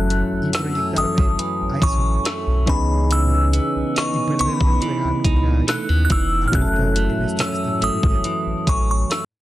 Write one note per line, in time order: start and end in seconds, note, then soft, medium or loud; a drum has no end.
0.00 0.23 F#1 loud
0.00 2.76 F#2 medium
0.00 1.39 E3 medium
0.00 2.63 F#3 medium
0.00 2.63 A3 medium
0.00 2.64 C#4 medium
0.00 2.64 E4 medium
0.00 2.64 A4 medium
0.00 0.50 F#6 loud
0.10 0.95 A3 medium
0.10 closed hi-hat medium
0.32 0.41 G#1 soft
0.53 0.75 B3 medium
0.53 0.98 E6 loud
0.53 snare loud
0.53 closed hi-hat medium
0.75 1.81 C#4 medium
0.96 1.05 G#1 soft
0.96 2.24 A3 medium
0.96 1.85 D#6 loud
0.96 closed hi-hat medium
1.18 1.36 G#1 medium
1.18 kick loud
1.39 3.99 E3 medium
1.39 closed hi-hat medium
1.61 1.70 A1 medium
1.82 2.19 A1 medium
1.82 3.56 C#4 medium
1.82 2.71 C#6 loud
1.82 kick medium
1.82 closed hi-hat medium
2.25 2.76 A3 medium
2.25 snare loud
2.25 closed hi-hat medium
2.47 2.69 B1 medium
2.66 3.60 C#2 loud
2.66 3.09 C#3 medium
2.66 6.05 E3 medium
2.66 6.06 B3 medium
2.66 6.06 C#4 medium
2.66 6.07 D#4 medium
2.66 6.07 G#4 medium
2.66 3.13 B5 medium
2.66 kick loud
2.66 closed hi-hat medium
3.11 6.53 C#3 medium
3.11 4.00 E6 loud
3.11 closed hi-hat medium
3.53 4.38 B3 medium
3.53 closed hi-hat medium
3.76 3.84 B1 soft
3.96 5.24 D#4 medium
3.96 4.41 C#6 medium
3.96 snare loud
3.96 closed hi-hat medium
4.39 4.48 B1 soft
4.39 5.67 B3 medium
4.39 5.72 B5 loud
4.39 closed hi-hat medium
4.61 4.79 B1 medium
4.61 kick loud
4.82 6.10 E3 medium
4.82 closed hi-hat medium
5.04 5.12 C#2 soft
5.25 5.62 C#2 medium
5.25 6.62 D#4 medium
5.25 kick loud
5.25 closed hi-hat medium
5.68 5.89 A3 medium
5.68 6.04 F#6 medium
5.68 snare loud
5.68 closed hi-hat medium
5.89 6.08 D#2 loud
5.89 6.62 B3 medium
6.05 6.11 F#6 medium
6.10 6.47 F1 medium
6.10 8.25 E3 medium
6.10 6.48 E6 loud
6.10 kick loud
6.10 closed hi-hat medium
6.48 9.25 F#3 medium
6.48 6.54 F6 medium
6.52 7.09 F#1 loud
6.52 9.25 F#2 medium
6.52 9.25 A3 medium
6.52 9.25 C#4 medium
6.52 9.25 E4 medium
6.52 6.61 G#4 medium
6.52 7.42 F#6 loud
6.52 kick loud
6.52 closed hi-hat medium
6.62 9.25 A4 medium
6.96 7.80 A3 medium
6.96 closed hi-hat medium
7.18 7.26 G#1 soft
7.39 8.67 C#4 medium
7.39 7.84 E6 loud
7.39 snare loud
7.39 closed hi-hat medium
7.82 7.90 G#1 soft
7.82 9.09 A3 medium
7.82 8.71 D#6 loud
7.82 closed hi-hat medium
8.03 8.22 G#1 medium
8.03 kick loud
8.24 9.25 E3 medium
8.24 closed hi-hat medium
8.46 8.55 A1 soft
8.67 9.04 A1 medium
8.67 9.25 C#4 medium
8.67 8.90 C#6 medium
8.67 kick medium
8.67 closed hi-hat medium
8.91 9.12 C#6 medium
9.10 9.25 A3 medium
9.10 9.25 E6 medium
9.10 snare loud
9.10 closed hi-hat medium